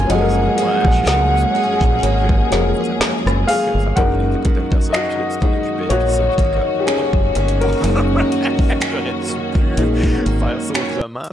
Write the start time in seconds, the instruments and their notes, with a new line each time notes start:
Already playing: steel-string acoustic guitar A#3 C#4, string section A#3, bansuri G#5
0.07 fingered electric bass F#1, grand piano F3 F#3, steel-string acoustic guitar F#3 G#4, string section G#3 C#4 G#4, celesta D#5, closed hi-hat
0.11 grand piano G#4 A4, bansuri F#5
0.21 grand piano A#4
0.58 steel-string acoustic guitar A#3 G#4, closed hi-hat
0.85 fingered electric bass A#1, kick
1.06 fingered electric bass C#2, snare, closed hi-hat
1.55 steel-string acoustic guitar A#3 G#4
1.81 fingered electric bass A#1, kick
2.03 fingered electric bass G#1, steel-string acoustic guitar A#3, celesta C#5, closed hi-hat
2.29 kick
2.50 fingered electric bass F1, grand piano F3 F#3 G#4 A#4, snare, closed hi-hat
3.00 muted fingered electric bass stroke, snare, closed hi-hat
3.26 fingered electric bass F#1, cross-stick
3.47 steel-string acoustic guitar G#4, grand piano G#4 F5, open hi-hat
3.75 fingered electric bass G1
3.96 fingered electric bass F#1, steel-string acoustic guitar F#2, grand piano G#3 A#3 D#4 A#4 F#5, string section A#3 D#4 F#4, kick, closed hi-hat
4.45 steel-string acoustic guitar D#3, kick, closed hi-hat
4.72 kick
4.93 steel-string acoustic guitar A#3, grand piano F#4 D#5, finger snap, closed hi-hat
5.42 steel-string acoustic guitar D#3, grand piano G#3 A#3 D#4, kick
5.89 fingered electric bass A#1, steel-string acoustic guitar D#3, grand piano F#4 C#5, closed hi-hat
6.38 fingered electric bass G#1, steel-string acoustic guitar A#3, kick, closed hi-hat
6.79 grand piano G4
6.86 steel-string acoustic guitar C#4, grand piano C#4 G#4, finger snap, closed hi-hat
7.13 fingered electric bass F#1, kick
7.35 fingered electric bass G1, steel-string acoustic guitar D#3 A#3 C#4, closed hi-hat
7.48 closed hi-hat
7.61 grand piano C#4 A#4, closed hi-hat
7.73 closed hi-hat
7.84 fingered electric bass F#1, steel-string acoustic guitar F#2, grand piano G#3 A#3 D#4, string section C#4, closed hi-hat
8.32 steel-string acoustic guitar D#3, closed hi-hat
8.59 kick
8.80 steel-string acoustic guitar A#3, finger snap, closed hi-hat
9.29 steel-string acoustic guitar D#3
9.55 kick
9.77 fingered electric bass A#1, steel-string acoustic guitar D#3, grand piano G#3 A#3 D#4, closed hi-hat
10.03 kick
10.26 fingered electric bass G#1, steel-string acoustic guitar A#3, closed hi-hat
10.74 steel-string acoustic guitar C#4, finger snap, closed hi-hat